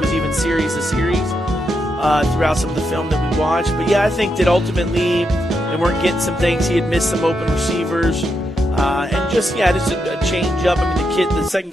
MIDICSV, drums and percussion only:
0, 0, Header, 1, 2, 480
1, 0, Start_track
1, 0, Key_signature, 3, "major"
1, 0, Tempo, 546448
1, 33, Time_signature, 4, 2, 24, 8
1, 10088, End_track
2, 0, Start_track
2, 0, Title_t, "Drums"
2, 33, Note_on_c, 9, 42, 76
2, 34, Note_on_c, 9, 36, 102
2, 34, Note_on_c, 9, 38, 110
2, 121, Note_off_c, 9, 42, 0
2, 122, Note_off_c, 9, 36, 0
2, 122, Note_off_c, 9, 38, 0
2, 185, Note_on_c, 9, 62, 33
2, 273, Note_off_c, 9, 62, 0
2, 326, Note_on_c, 9, 63, 79
2, 334, Note_on_c, 9, 36, 84
2, 337, Note_on_c, 9, 42, 70
2, 413, Note_off_c, 9, 63, 0
2, 422, Note_off_c, 9, 36, 0
2, 425, Note_off_c, 9, 42, 0
2, 428, Note_on_c, 9, 38, 29
2, 515, Note_on_c, 9, 42, 80
2, 516, Note_off_c, 9, 38, 0
2, 519, Note_on_c, 9, 38, 107
2, 603, Note_off_c, 9, 42, 0
2, 607, Note_off_c, 9, 38, 0
2, 667, Note_on_c, 9, 64, 69
2, 754, Note_off_c, 9, 64, 0
2, 810, Note_on_c, 9, 63, 59
2, 813, Note_on_c, 9, 36, 94
2, 822, Note_on_c, 9, 42, 70
2, 897, Note_off_c, 9, 63, 0
2, 901, Note_off_c, 9, 36, 0
2, 910, Note_off_c, 9, 42, 0
2, 995, Note_on_c, 9, 36, 79
2, 995, Note_on_c, 9, 62, 30
2, 997, Note_on_c, 9, 38, 114
2, 1003, Note_on_c, 9, 42, 92
2, 1083, Note_off_c, 9, 36, 0
2, 1083, Note_off_c, 9, 62, 0
2, 1085, Note_off_c, 9, 38, 0
2, 1091, Note_off_c, 9, 42, 0
2, 1140, Note_on_c, 9, 62, 27
2, 1228, Note_off_c, 9, 62, 0
2, 1295, Note_on_c, 9, 42, 70
2, 1297, Note_on_c, 9, 36, 78
2, 1307, Note_on_c, 9, 63, 75
2, 1383, Note_off_c, 9, 42, 0
2, 1385, Note_off_c, 9, 36, 0
2, 1395, Note_off_c, 9, 63, 0
2, 1478, Note_on_c, 9, 38, 102
2, 1481, Note_on_c, 9, 42, 88
2, 1486, Note_on_c, 9, 62, 34
2, 1566, Note_off_c, 9, 38, 0
2, 1569, Note_off_c, 9, 42, 0
2, 1574, Note_off_c, 9, 62, 0
2, 1625, Note_on_c, 9, 64, 76
2, 1713, Note_off_c, 9, 64, 0
2, 1780, Note_on_c, 9, 42, 60
2, 1867, Note_off_c, 9, 42, 0
2, 1955, Note_on_c, 9, 42, 82
2, 1956, Note_on_c, 9, 38, 104
2, 1957, Note_on_c, 9, 36, 96
2, 2043, Note_off_c, 9, 38, 0
2, 2043, Note_off_c, 9, 42, 0
2, 2045, Note_off_c, 9, 36, 0
2, 2106, Note_on_c, 9, 62, 35
2, 2193, Note_off_c, 9, 62, 0
2, 2243, Note_on_c, 9, 63, 74
2, 2256, Note_on_c, 9, 36, 92
2, 2257, Note_on_c, 9, 42, 64
2, 2331, Note_off_c, 9, 63, 0
2, 2344, Note_off_c, 9, 36, 0
2, 2344, Note_off_c, 9, 42, 0
2, 2348, Note_on_c, 9, 38, 33
2, 2435, Note_off_c, 9, 38, 0
2, 2436, Note_on_c, 9, 42, 89
2, 2437, Note_on_c, 9, 62, 33
2, 2439, Note_on_c, 9, 38, 112
2, 2523, Note_off_c, 9, 42, 0
2, 2524, Note_off_c, 9, 62, 0
2, 2527, Note_off_c, 9, 38, 0
2, 2583, Note_on_c, 9, 62, 32
2, 2583, Note_on_c, 9, 64, 69
2, 2671, Note_off_c, 9, 62, 0
2, 2671, Note_off_c, 9, 64, 0
2, 2723, Note_on_c, 9, 63, 65
2, 2734, Note_on_c, 9, 36, 99
2, 2739, Note_on_c, 9, 42, 77
2, 2811, Note_off_c, 9, 63, 0
2, 2821, Note_off_c, 9, 36, 0
2, 2827, Note_off_c, 9, 42, 0
2, 2913, Note_on_c, 9, 38, 106
2, 2915, Note_on_c, 9, 36, 79
2, 2916, Note_on_c, 9, 62, 34
2, 2919, Note_on_c, 9, 42, 86
2, 3001, Note_off_c, 9, 38, 0
2, 3003, Note_off_c, 9, 36, 0
2, 3004, Note_off_c, 9, 62, 0
2, 3007, Note_off_c, 9, 42, 0
2, 3059, Note_on_c, 9, 62, 28
2, 3147, Note_off_c, 9, 62, 0
2, 3217, Note_on_c, 9, 42, 67
2, 3218, Note_on_c, 9, 36, 78
2, 3222, Note_on_c, 9, 63, 74
2, 3305, Note_off_c, 9, 42, 0
2, 3306, Note_off_c, 9, 36, 0
2, 3310, Note_off_c, 9, 63, 0
2, 3400, Note_on_c, 9, 38, 111
2, 3403, Note_on_c, 9, 42, 91
2, 3407, Note_on_c, 9, 62, 30
2, 3488, Note_off_c, 9, 38, 0
2, 3491, Note_off_c, 9, 42, 0
2, 3495, Note_off_c, 9, 62, 0
2, 3550, Note_on_c, 9, 64, 72
2, 3638, Note_off_c, 9, 64, 0
2, 3701, Note_on_c, 9, 42, 65
2, 3789, Note_off_c, 9, 42, 0
2, 3876, Note_on_c, 9, 49, 88
2, 3878, Note_on_c, 9, 38, 98
2, 3879, Note_on_c, 9, 36, 89
2, 3964, Note_off_c, 9, 49, 0
2, 3965, Note_off_c, 9, 38, 0
2, 3966, Note_off_c, 9, 36, 0
2, 4035, Note_on_c, 9, 62, 31
2, 4123, Note_off_c, 9, 62, 0
2, 4176, Note_on_c, 9, 63, 69
2, 4177, Note_on_c, 9, 36, 91
2, 4178, Note_on_c, 9, 42, 69
2, 4264, Note_off_c, 9, 63, 0
2, 4265, Note_off_c, 9, 36, 0
2, 4266, Note_off_c, 9, 42, 0
2, 4269, Note_on_c, 9, 38, 32
2, 4356, Note_on_c, 9, 42, 80
2, 4357, Note_off_c, 9, 38, 0
2, 4360, Note_on_c, 9, 38, 105
2, 4444, Note_off_c, 9, 42, 0
2, 4448, Note_off_c, 9, 38, 0
2, 4514, Note_on_c, 9, 62, 34
2, 4514, Note_on_c, 9, 64, 69
2, 4602, Note_off_c, 9, 62, 0
2, 4602, Note_off_c, 9, 64, 0
2, 4654, Note_on_c, 9, 36, 99
2, 4655, Note_on_c, 9, 63, 68
2, 4660, Note_on_c, 9, 42, 72
2, 4742, Note_off_c, 9, 36, 0
2, 4743, Note_off_c, 9, 63, 0
2, 4748, Note_off_c, 9, 42, 0
2, 4833, Note_on_c, 9, 38, 103
2, 4838, Note_on_c, 9, 42, 92
2, 4845, Note_on_c, 9, 62, 29
2, 4920, Note_off_c, 9, 38, 0
2, 4926, Note_off_c, 9, 42, 0
2, 4933, Note_off_c, 9, 62, 0
2, 5138, Note_on_c, 9, 36, 82
2, 5138, Note_on_c, 9, 42, 63
2, 5153, Note_on_c, 9, 63, 72
2, 5226, Note_off_c, 9, 36, 0
2, 5226, Note_off_c, 9, 42, 0
2, 5226, Note_on_c, 9, 42, 47
2, 5241, Note_off_c, 9, 63, 0
2, 5314, Note_off_c, 9, 42, 0
2, 5320, Note_on_c, 9, 38, 111
2, 5323, Note_on_c, 9, 42, 87
2, 5335, Note_on_c, 9, 62, 32
2, 5408, Note_off_c, 9, 38, 0
2, 5411, Note_off_c, 9, 42, 0
2, 5422, Note_off_c, 9, 62, 0
2, 5477, Note_on_c, 9, 62, 31
2, 5477, Note_on_c, 9, 64, 70
2, 5564, Note_off_c, 9, 62, 0
2, 5564, Note_off_c, 9, 64, 0
2, 5619, Note_on_c, 9, 36, 88
2, 5621, Note_on_c, 9, 42, 69
2, 5707, Note_off_c, 9, 36, 0
2, 5709, Note_off_c, 9, 42, 0
2, 5797, Note_on_c, 9, 42, 74
2, 5798, Note_on_c, 9, 36, 91
2, 5798, Note_on_c, 9, 38, 97
2, 5801, Note_on_c, 9, 62, 28
2, 5885, Note_off_c, 9, 42, 0
2, 5886, Note_off_c, 9, 36, 0
2, 5886, Note_off_c, 9, 38, 0
2, 5889, Note_off_c, 9, 62, 0
2, 5952, Note_on_c, 9, 62, 36
2, 6040, Note_off_c, 9, 62, 0
2, 6087, Note_on_c, 9, 63, 75
2, 6095, Note_on_c, 9, 36, 80
2, 6098, Note_on_c, 9, 42, 65
2, 6175, Note_off_c, 9, 63, 0
2, 6183, Note_off_c, 9, 36, 0
2, 6186, Note_off_c, 9, 42, 0
2, 6186, Note_on_c, 9, 38, 35
2, 6274, Note_off_c, 9, 38, 0
2, 6275, Note_on_c, 9, 42, 77
2, 6279, Note_on_c, 9, 38, 101
2, 6363, Note_off_c, 9, 42, 0
2, 6367, Note_off_c, 9, 38, 0
2, 6431, Note_on_c, 9, 64, 71
2, 6519, Note_off_c, 9, 64, 0
2, 6567, Note_on_c, 9, 63, 65
2, 6571, Note_on_c, 9, 36, 102
2, 6577, Note_on_c, 9, 42, 76
2, 6655, Note_off_c, 9, 63, 0
2, 6659, Note_off_c, 9, 36, 0
2, 6665, Note_off_c, 9, 42, 0
2, 6752, Note_on_c, 9, 38, 111
2, 6758, Note_on_c, 9, 42, 95
2, 6840, Note_off_c, 9, 38, 0
2, 6846, Note_off_c, 9, 42, 0
2, 6898, Note_on_c, 9, 62, 28
2, 6910, Note_on_c, 9, 42, 51
2, 6986, Note_off_c, 9, 62, 0
2, 6997, Note_off_c, 9, 42, 0
2, 7051, Note_on_c, 9, 42, 66
2, 7053, Note_on_c, 9, 36, 87
2, 7063, Note_on_c, 9, 63, 73
2, 7138, Note_off_c, 9, 42, 0
2, 7140, Note_on_c, 9, 42, 42
2, 7141, Note_off_c, 9, 36, 0
2, 7151, Note_off_c, 9, 63, 0
2, 7228, Note_off_c, 9, 42, 0
2, 7231, Note_on_c, 9, 38, 101
2, 7234, Note_on_c, 9, 42, 92
2, 7318, Note_off_c, 9, 38, 0
2, 7321, Note_off_c, 9, 42, 0
2, 7383, Note_on_c, 9, 62, 33
2, 7383, Note_on_c, 9, 64, 65
2, 7470, Note_off_c, 9, 62, 0
2, 7470, Note_off_c, 9, 64, 0
2, 7532, Note_on_c, 9, 42, 64
2, 7533, Note_on_c, 9, 36, 93
2, 7620, Note_off_c, 9, 42, 0
2, 7621, Note_off_c, 9, 36, 0
2, 7708, Note_on_c, 9, 42, 81
2, 7708, Note_on_c, 9, 62, 29
2, 7709, Note_on_c, 9, 38, 96
2, 7711, Note_on_c, 9, 36, 107
2, 7796, Note_off_c, 9, 42, 0
2, 7796, Note_off_c, 9, 62, 0
2, 7797, Note_off_c, 9, 38, 0
2, 7799, Note_off_c, 9, 36, 0
2, 7865, Note_on_c, 9, 62, 35
2, 7953, Note_off_c, 9, 62, 0
2, 8005, Note_on_c, 9, 63, 67
2, 8010, Note_on_c, 9, 36, 83
2, 8011, Note_on_c, 9, 42, 61
2, 8093, Note_off_c, 9, 63, 0
2, 8098, Note_off_c, 9, 36, 0
2, 8099, Note_off_c, 9, 42, 0
2, 8190, Note_on_c, 9, 42, 84
2, 8193, Note_on_c, 9, 38, 101
2, 8194, Note_on_c, 9, 62, 34
2, 8277, Note_off_c, 9, 42, 0
2, 8281, Note_off_c, 9, 38, 0
2, 8282, Note_off_c, 9, 62, 0
2, 8343, Note_on_c, 9, 64, 66
2, 8431, Note_off_c, 9, 64, 0
2, 8486, Note_on_c, 9, 63, 61
2, 8487, Note_on_c, 9, 36, 95
2, 8493, Note_on_c, 9, 42, 79
2, 8573, Note_off_c, 9, 63, 0
2, 8575, Note_off_c, 9, 36, 0
2, 8581, Note_off_c, 9, 42, 0
2, 8667, Note_on_c, 9, 38, 111
2, 8669, Note_on_c, 9, 62, 30
2, 8673, Note_on_c, 9, 42, 89
2, 8755, Note_off_c, 9, 38, 0
2, 8757, Note_off_c, 9, 62, 0
2, 8761, Note_off_c, 9, 42, 0
2, 8820, Note_on_c, 9, 62, 29
2, 8831, Note_on_c, 9, 42, 56
2, 8908, Note_off_c, 9, 62, 0
2, 8919, Note_off_c, 9, 42, 0
2, 8972, Note_on_c, 9, 36, 90
2, 8972, Note_on_c, 9, 42, 61
2, 8985, Note_on_c, 9, 63, 71
2, 9060, Note_off_c, 9, 36, 0
2, 9060, Note_off_c, 9, 42, 0
2, 9063, Note_on_c, 9, 42, 52
2, 9073, Note_off_c, 9, 63, 0
2, 9151, Note_off_c, 9, 42, 0
2, 9154, Note_on_c, 9, 38, 96
2, 9157, Note_on_c, 9, 42, 84
2, 9167, Note_on_c, 9, 62, 33
2, 9242, Note_off_c, 9, 38, 0
2, 9245, Note_off_c, 9, 42, 0
2, 9254, Note_off_c, 9, 62, 0
2, 9314, Note_on_c, 9, 62, 32
2, 9314, Note_on_c, 9, 64, 66
2, 9402, Note_off_c, 9, 62, 0
2, 9402, Note_off_c, 9, 64, 0
2, 9451, Note_on_c, 9, 42, 62
2, 9452, Note_on_c, 9, 36, 82
2, 9539, Note_off_c, 9, 42, 0
2, 9540, Note_off_c, 9, 36, 0
2, 9628, Note_on_c, 9, 42, 77
2, 9629, Note_on_c, 9, 38, 101
2, 9630, Note_on_c, 9, 36, 113
2, 9635, Note_on_c, 9, 62, 28
2, 9716, Note_off_c, 9, 42, 0
2, 9717, Note_off_c, 9, 38, 0
2, 9718, Note_off_c, 9, 36, 0
2, 9723, Note_off_c, 9, 62, 0
2, 9790, Note_on_c, 9, 62, 35
2, 9878, Note_off_c, 9, 62, 0
2, 9928, Note_on_c, 9, 63, 74
2, 9929, Note_on_c, 9, 36, 89
2, 9931, Note_on_c, 9, 42, 61
2, 10016, Note_off_c, 9, 63, 0
2, 10017, Note_off_c, 9, 36, 0
2, 10019, Note_off_c, 9, 42, 0
2, 10088, End_track
0, 0, End_of_file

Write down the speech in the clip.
was even series to series uh, throughout some of the film that we watched. But yeah, I think that ultimately they weren't getting some things. He had missed some open receivers, uh, and just yeah, just a, a change up. I mean, the kid, the second